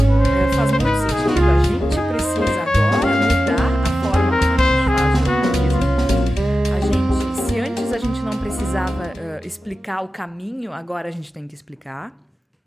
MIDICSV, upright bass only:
0, 0, Header, 1, 3, 480
1, 0, Start_track
1, 0, Key_signature, -4, "minor"
1, 0, Tempo, 278552
1, 1372, Time_signature, 4, 2, 24, 8
1, 21502, End_track
2, 0, Start_track
2, 0, Title_t, "Upright bass"
2, 0, Program_c, 0, 32
2, 0, Note_on_c, 0, 32, 87
2, 407, Note_off_c, 0, 32, 0
2, 417, Note_on_c, 0, 36, 81
2, 880, Note_off_c, 0, 36, 0
2, 900, Note_on_c, 0, 37, 85
2, 1361, Note_off_c, 0, 37, 0
2, 1376, Note_on_c, 0, 32, 75
2, 1839, Note_off_c, 0, 32, 0
2, 1864, Note_on_c, 0, 35, 88
2, 2322, Note_off_c, 0, 35, 0
2, 2339, Note_on_c, 0, 37, 82
2, 2799, Note_off_c, 0, 37, 0
2, 2822, Note_on_c, 0, 44, 83
2, 2962, Note_off_c, 0, 44, 0
2, 2962, Note_on_c, 0, 41, 54
2, 3125, Note_off_c, 0, 41, 0
2, 3133, Note_on_c, 0, 37, 61
2, 3280, Note_off_c, 0, 37, 0
2, 3303, Note_on_c, 0, 42, 78
2, 3761, Note_off_c, 0, 42, 0
2, 3773, Note_on_c, 0, 41, 91
2, 4228, Note_off_c, 0, 41, 0
2, 4238, Note_on_c, 0, 42, 80
2, 4707, Note_off_c, 0, 42, 0
2, 4726, Note_on_c, 0, 44, 88
2, 5191, Note_off_c, 0, 44, 0
2, 5209, Note_on_c, 0, 43, 78
2, 5672, Note_off_c, 0, 43, 0
2, 5681, Note_on_c, 0, 41, 93
2, 6148, Note_off_c, 0, 41, 0
2, 6168, Note_on_c, 0, 36, 82
2, 6623, Note_off_c, 0, 36, 0
2, 6634, Note_on_c, 0, 40, 93
2, 7104, Note_off_c, 0, 40, 0
2, 7116, Note_on_c, 0, 41, 78
2, 7585, Note_off_c, 0, 41, 0
2, 7599, Note_on_c, 0, 39, 88
2, 8066, Note_off_c, 0, 39, 0
2, 8078, Note_on_c, 0, 36, 82
2, 8546, Note_off_c, 0, 36, 0
2, 8573, Note_on_c, 0, 37, 88
2, 9033, Note_off_c, 0, 37, 0
2, 9052, Note_on_c, 0, 39, 78
2, 9513, Note_off_c, 0, 39, 0
2, 9535, Note_on_c, 0, 37, 87
2, 9994, Note_off_c, 0, 37, 0
2, 10015, Note_on_c, 0, 36, 86
2, 10473, Note_off_c, 0, 36, 0
2, 10498, Note_on_c, 0, 34, 88
2, 10955, Note_off_c, 0, 34, 0
2, 10978, Note_on_c, 0, 37, 80
2, 11881, Note_off_c, 0, 37, 0
2, 11925, Note_on_c, 0, 41, 85
2, 12834, Note_off_c, 0, 41, 0
2, 12891, Note_on_c, 0, 43, 81
2, 13601, Note_off_c, 0, 43, 0
2, 13845, Note_on_c, 0, 36, 84
2, 14438, Note_off_c, 0, 36, 0
2, 14470, Note_on_c, 0, 40, 57
2, 14598, Note_off_c, 0, 40, 0
2, 14608, Note_on_c, 0, 38, 71
2, 14772, Note_off_c, 0, 38, 0
2, 14802, Note_on_c, 0, 37, 74
2, 15396, Note_off_c, 0, 37, 0
2, 15418, Note_on_c, 0, 41, 65
2, 15578, Note_off_c, 0, 41, 0
2, 15592, Note_on_c, 0, 40, 61
2, 15745, Note_off_c, 0, 40, 0
2, 15753, Note_on_c, 0, 41, 87
2, 16670, Note_off_c, 0, 41, 0
2, 16724, Note_on_c, 0, 43, 78
2, 17637, Note_off_c, 0, 43, 0
2, 17694, Note_on_c, 0, 36, 79
2, 18604, Note_off_c, 0, 36, 0
2, 21502, End_track
3, 0, Start_track
3, 0, Title_t, "Muted upright bass strokes"
3, 13636, Note_on_c, 9, 29, 37
3, 13808, Note_off_c, 9, 29, 0
3, 21502, End_track
0, 0, End_of_file